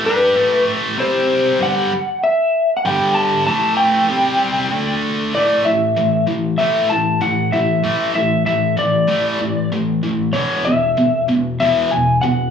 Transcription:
0.04 0.35 G3 medium
0.04 0.35 D4 medium
0.04 0.35 G4 medium
0.04 0.64 B4 medium
0.35 0.97 A2 medium
0.35 0.97 E3 medium
0.35 0.98 A3 medium
0.98 1.59 C3 medium
0.98 1.59 G3 loud
0.98 1.60 C4 loud
0.98 1.57 C5 medium
1.59 1.90 G2 medium
1.59 1.90 D3 medium
1.59 1.91 G3 loud
1.59 2.23 F#5 loud
2.23 2.76 E5 medium
2.77 2.84 F#5 medium
2.85 3.47 G2 medium
2.85 3.47 D3 loud
2.85 3.47 G3 medium
2.85 3.14 G5 loud
3.14 3.45 A5 medium
3.47 4.09 A2 medium
3.47 4.09 E3 medium
3.47 4.09 A3 loud
3.47 3.76 A5 loud
3.77 4.99 G5 medium
4.09 4.71 C3 medium
4.09 4.72 G3 medium
4.09 4.73 C4 loud
4.71 5.33 D3 medium
4.71 5.34 A3 medium
4.71 5.34 D4 loud
5.34 5.64 A2 medium
5.34 5.64 E3 medium
5.34 5.65 A3 medium
5.34 5.64 D5 medium
5.65 5.94 A2 medium
5.65 5.94 E3 medium
5.65 6.24 E5 medium
5.97 6.25 A2 medium
5.97 6.25 E3 medium
6.27 6.56 A2 medium
6.27 6.56 E3 medium
6.58 6.89 A2 medium
6.58 6.89 E3 medium
6.58 6.89 A3 medium
6.58 6.91 E5 medium
6.90 7.19 A2 medium
6.90 7.19 E3 medium
6.90 7.23 A5 medium
7.21 7.50 A2 medium
7.21 7.50 E3 medium
7.21 7.54 F#5 medium
7.52 7.82 A2 medium
7.52 7.82 E3 medium
7.52 8.14 E5 medium
7.84 8.14 A2 medium
7.84 8.14 E3 medium
7.84 8.14 A3 medium
8.15 8.44 A2 medium
8.15 8.44 E3 medium
8.15 8.45 E5 medium
8.46 8.75 A2 medium
8.46 8.75 E3 medium
8.46 8.78 E5 medium
8.77 9.06 A2 medium
8.77 9.06 E3 medium
8.77 9.69 D5 medium
9.08 9.38 A2 medium
9.08 9.39 E3 medium
9.08 9.39 A3 medium
9.40 9.69 A2 medium
9.40 9.69 E3 medium
9.72 10.00 A2 medium
9.72 10.00 E3 medium
10.03 10.32 A2 medium
10.03 10.32 E3 medium
10.33 10.64 E2 medium
10.33 10.64 B2 medium
10.33 10.65 E3 medium
10.33 10.66 C#5 medium
10.65 10.95 E2 medium
10.65 10.95 B2 medium
10.65 11.24 E5 medium
10.97 11.26 E2 medium
10.97 11.26 B2 medium
11.28 11.57 E2 medium
11.28 11.57 B2 medium
11.60 11.89 E2 medium
11.60 11.90 B2 medium
11.60 11.90 E3 medium
11.60 11.92 E5 medium
11.91 12.20 E2 medium
11.91 12.20 B2 medium
11.91 12.20 G#5 medium
12.21 12.51 E2 medium
12.21 12.51 B2 medium
12.21 12.51 F#5 medium

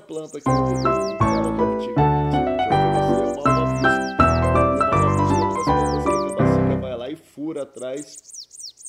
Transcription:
0.46 0.78 C2 medium
0.46 0.78 C3 medium
0.46 0.82 C5 medium
0.46 0.82 G5 medium
0.46 0.84 C6 medium
0.84 1.05 G3 soft
0.84 1.05 E4 soft
0.84 1.05 G4 soft
0.84 1.20 E5 medium
0.84 1.20 C6 medium
0.84 1.22 E6 medium
1.20 1.52 A1 medium
1.20 1.53 A2 medium
1.20 1.57 C#5 medium
1.20 1.57 A5 medium
1.20 1.58 C#6 medium
1.58 1.79 A3 soft
1.58 1.79 E4 soft
1.58 1.79 G4 soft
1.58 1.94 B4 medium
1.58 1.96 B5 medium
1.96 2.28 D2 medium
1.96 2.28 D3 medium
1.96 2.32 A4 medium
1.96 2.31 F#5 medium
1.96 2.34 A5 medium
2.33 2.53 C4 soft
2.33 2.53 D4 soft
2.33 2.54 F#4 soft
2.33 2.46 F#5 medium
2.47 2.58 E5 medium
2.59 2.71 F#5 medium
2.70 3.02 G1 medium
2.70 3.02 G2 medium
2.70 2.94 G4 medium
2.70 2.93 G5 medium
2.95 3.29 G4 soft
2.95 3.30 D5 medium
2.95 3.32 G5 medium
3.08 3.28 B3 soft
3.08 3.29 D4 soft
3.08 3.29 F4 soft
3.45 3.77 C2 medium
3.45 3.76 C3 medium
3.45 3.80 E5 medium
3.45 3.81 C6 medium
3.45 3.82 E6 medium
3.83 4.03 G3 soft
3.83 4.04 C4 soft
3.83 4.03 E4 soft
3.83 4.18 G5 medium
3.83 4.18 E6 medium
3.83 4.20 G6 medium
4.19 4.50 E1 medium
4.19 4.50 E2 medium
4.19 4.42 E5 medium
4.19 4.43 E6 loud
4.42 4.56 C5 medium
4.42 4.56 C6 medium
4.54 4.75 G3 soft
4.54 4.76 C4 soft
4.54 4.76 E4 soft
4.54 4.78 D5 medium
4.54 4.79 D6 medium
4.81 4.94 E5 medium
4.81 4.94 E6 medium
4.92 5.24 G1 medium
4.92 5.24 G2 medium
4.92 5.05 D6 medium
5.07 5.19 C6 medium
5.19 5.31 B5 medium
5.29 5.50 G3 soft
5.29 5.50 D4 soft
5.29 5.50 F4 soft
5.29 5.43 A5 medium
5.42 5.55 B5 medium
5.55 5.68 C6 medium
5.67 5.99 D2 medium
5.67 5.98 D3 medium
5.67 6.02 B4 medium
5.67 6.03 G5 medium
5.67 6.05 B5 medium
6.05 6.25 G3 soft
6.05 6.26 D4 soft
6.05 6.26 F4 soft
6.05 6.40 D5 soft
6.05 6.40 B5 medium
6.05 6.42 D6 medium
6.39 6.65 C2 medium
6.39 6.65 G2 medium
6.39 6.65 E3 medium
6.39 6.65 G3 medium
6.39 6.65 C4 medium
6.39 6.65 E4 medium
6.39 6.66 C6 soft

